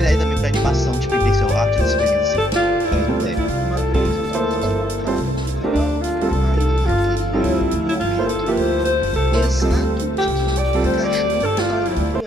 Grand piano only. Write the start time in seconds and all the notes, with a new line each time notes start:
0.65 F3 A#3 E4 G4
1.78 F3 A#3 E4 G4
3.08 G3 C4 F4 A4
3.94 G3 C4 F4 A4
4.34 A#3 E4 A4 C5
4.62 A#3 E4 A4 C5
5.06 G3 C4 F4 C5
5.64 A3 D4 G4 A#4
6.22 G3 C4 F4 A4
7.34 F3 G3 C4 A4
8.18 A#3 E4 A4 C5
8.47 F3 A#3 E4 G4
9.34 A#3 E4 A4 C5
9.61 G3 C4 F4 A4
10.74 G3 C4 F4 A4
12.14 A#3 E4 A4 C5